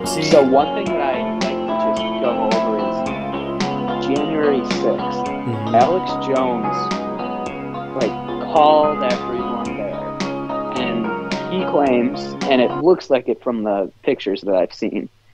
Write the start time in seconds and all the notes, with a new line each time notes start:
Already playing: F#3 A#3 F4
0.04 F#1 C#4, kick
0.31 F#1 F4, snare, closed hi-hat, tambourine
0.59 F#1 C#4, kick
0.86 F1 F3 E4, kick, closed hi-hat
1.13 F1 A3
1.41 F1 C4, snare, closed hi-hat, tambourine
1.68 F1 E4
1.96 F1 A3, kick, closed hi-hat
2.24 F1 C4
2.51 F1 E4, snare, closed hi-hat, tambourine
2.78 F1 C4
3.06 C#2 C#3 F4, kick, closed hi-hat
3.33 C#2 G#3
3.60 C#2 B3, snare, closed hi-hat, tambourine
3.88 C#2 F4
4.16 C#2 G#3, kick, closed hi-hat
4.43 C#2 B3
4.70 C#2 F4, snare, closed hi-hat, tambourine
4.98 C#2 B3, kick
5.25 C#2 C#3, kick, closed hi-hat
5.53 C#4
5.67 D#4
5.81 C#2 B3, snare, closed hi-hat
6.08 C#2 D#4
6.36 C#2 F#3, kick, closed hi-hat
6.63 C#2 G#4
6.91 C#2 D#4, snare, closed hi-hat
7.19 C#2 B3
7.46 C#2 C#3, kick, closed hi-hat
7.74 F4
8.01 C#2 B3, snare, closed hi-hat
8.28 C#2 F4
8.56 C#2 G#3, kick, closed hi-hat
8.83 C#2 G#4, kick
9.10 C#2 F4, snare, closed hi-hat
9.39 C#2 B3, kick
9.65 C#2 C#3, kick, closed hi-hat
9.93 D#4
10.20 C#2 C#4, snare, closed hi-hat
10.49 C#2 D#4
10.76 C#2 F#3, kick, closed hi-hat
11.04 C#2 A#4
11.31 C#2 D#4, snare, closed hi-hat
11.59 C#2 C#4
11.86 C#2 C#3, kick, closed hi-hat
12.14 F4
12.41 C#2 B3, snare, closed hi-hat
12.70 C#2 F4